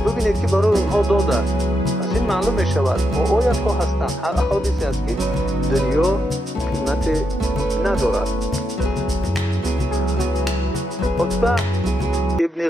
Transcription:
Already playing: nylon-string guitar F#3 B3 E4 G#4, string machine F#3 E4 G#4 B4
0.07 high conga, shaker
0.19 sub bass F#1, kick, shaker
0.34 sub bass F#2, low conga, shaker
0.47 high conga, shaker
0.62 shaker
0.72 sub bass C#2, nylon-string guitar F#3 B3 E4 G#4, shaker
0.87 nylon-string guitar F#3 B3 E4, kick, high conga, shaker
0.92 nylon-string guitar G#4
1.03 shaker
1.19 shaker
1.27 nylon-string guitar F#3 B3, high conga
1.31 nylon-string guitar E4 G#4, shaker
1.46 shaker
1.59 shaker
1.85 high conga, shaker
2.02 shaker
2.10 sub bass F#1, nylon-string guitar F#3 B3, kick, shaker
2.15 nylon-string guitar E4 G#4
2.29 high conga, shaker
2.42 sub bass F#1, shaker
2.57 sub bass F#2, low conga, shaker
2.69 high conga, shaker
2.85 shaker
2.95 sub bass C#2, nylon-string guitar F#3 B3 E4 G#4, kick, shaker
3.10 nylon-string guitar F#3 B3 E4 G#4, high conga, shaker
3.25 shaker
3.41 shaker
3.50 nylon-string guitar F#3 B3 E4, kick, high conga, shaker
3.54 nylon-string guitar G#4
3.69 shaker
3.81 shaker
4.08 string machine C#3 B3 D#4 F#4, high conga, shaker
4.24 shaker
4.32 sub bass C#2, nylon-string guitar F#3 C#4, kick
4.37 nylon-string guitar D#4 B4, shaker
4.51 high conga, shaker
4.64 sub bass C#2, kick, shaker
4.78 sub bass G#1, low conga, shaker
4.91 high conga, shaker
5.08 shaker
5.17 sub bass G#1, nylon-string guitar F#3 C#4 D#4 B4, shaker
5.33 nylon-string guitar F#3 C#4 D#4 B4, kick, high conga, shaker
5.48 shaker
5.63 shaker
5.72 nylon-string guitar F#3 C#4, high conga, shaker
5.76 nylon-string guitar D#4 B4
5.91 shaker
6.04 shaker
6.30 high conga, shaker
6.46 shaker
6.55 sub bass B1, nylon-string guitar A3 C#4, string machine A3 B3 E4, kick
6.59 nylon-string guitar E4 B4, shaker
6.72 high conga, shaker
6.86 sub bass B1, shaker
7.01 sub bass F#1, low conga, shaker
7.13 high conga, shaker
7.30 shaker
7.40 sub bass F#1, nylon-string guitar A3 C#4 E4 B4, kick, shaker
7.56 nylon-string guitar A3 C#4 E4 B4, high conga, shaker
7.70 shaker
7.85 shaker
7.94 nylon-string guitar A3 C#4, kick, high conga, shaker
7.99 nylon-string guitar E4 B4
8.13 shaker
8.26 shaker
8.41 shaker
8.52 high conga, low conga, shaker
8.69 shaker
8.78 sub bass F#1, nylon-string guitar F#3 B3, string machine F#3 G#4 B4, synth pluck B4, kick, shaker
8.83 nylon-string guitar E4 G#4
8.96 high conga, shaker
9.08 sub bass F#1, kick, shaker
9.24 sub bass F#2, low conga, shaker
9.35 finger snap, high conga, shaker
9.52 shaker
9.62 sub bass C#2, nylon-string guitar F#3 B3 E4 G#4, shaker
9.78 nylon-string guitar F#3 B3 E4 G#4, kick, high conga, shaker
9.91 synth pluck G#4, shaker
10.08 shaker
10.16 nylon-string guitar F#3 B3, synth pluck F#4, high conga, shaker
10.21 nylon-string guitar E4 G#4
10.35 shaker
10.47 synth pluck E4, finger snap, shaker
10.74 synth pluck F#4, high conga, shaker
10.91 shaker
10.99 nylon-string guitar F#3 B3, synth pluck B4, kick
11.03 sub bass F#1, nylon-string guitar E4 G#4, shaker
11.18 high conga, shaker
11.30 sub bass F#1, shaker
11.45 sub bass F#2, low conga, shaker
11.57 finger snap, high conga, shaker
11.74 shaker
11.84 sub bass C#2, nylon-string guitar F#3 B3 E4 G#4, kick, shaker
11.99 nylon-string guitar F#3 B3 E4 G#4, high conga, shaker
12.13 synth pluck G#4, shaker
12.29 shaker

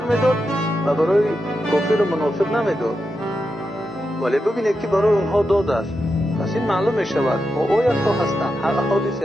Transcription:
Already playing: pipe organ E4
0.09 tuba A1, timpani A2, french horn section D3, pipe organ F#3 D4, trombone section A3, trumpet section A4
0.47 french horn section E3, trombone section C#4, trumpet section C#5
0.84 french horn section D3, trombone section B3, trumpet section B4
1.24 french horn section D3, trombone section B3, trumpet section B4
1.42 french horn section D3, trombone section B3, trumpet section B4
1.63 french horn section F#3, trombone section D4, trumpet section D5
2.14 french horn section C#3, trombone section A3, trumpet section A4
2.40 french horn section D3, trombone section A3, trumpet section A4
2.77 french horn section A2, trombone section F#3, trumpet section F#4
2.96 french horn section C#3, trombone section A3, trumpet section A4
3.14 french horn section C3, pipe organ E3 E4 C5 E5, trumpet section G4
3.18 trombone section G3
3.54 french horn section B2, trombone section G3, trumpet section G4
3.93 french horn section E3, trombone section C4, trumpet section C5
4.32 french horn section B2, trombone section G3, trumpet section G4
4.52 french horn section C3, trombone section A3, trumpet section A4
4.74 timpani E2, tuba E2, french horn section B2, trombone section G#3, pipe organ B3, trumpet section G#4
4.81 timpani E2
4.91 timpani E2
4.98 timpani E2
5.06 timpani E2
5.13 timpani E2
5.21 timpani E2
5.28 timpani E2
5.36 timpani E2
5.44 timpani E2
5.52 timpani E2
5.58 timpani E2
5.66 timpani E2
5.73 timpani E2
5.81 timpani E2
5.89 timpani E2
5.98 timpani E2
6.05 timpani E2
6.12 timpani E2
6.20 timpani E2
6.31 tuba A1, timpani A2, trombone section A2, pipe organ E3 A3 E4 C#5, french horn section A3, trumpet section A4
7.10 tuba C#2, trombone section C#3, french horn section C#4, trumpet section C#5
7.68 tuba E2, trombone section E3, french horn section E4, trumpet section E5
7.87 tuba C#2, timpani A2, trombone section C#3, pipe organ F#3 C#4 A4, french horn section C#4, trumpet section C#5
8.63 tuba C#2, trombone section C#3, french horn section C#4, trumpet section C#5

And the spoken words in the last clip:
می‌داد و برای کافر و منافق نمی‌داد. ولی ببینید که برای اونها داد است. پس معلوم می شود آیت ها هستند حادثی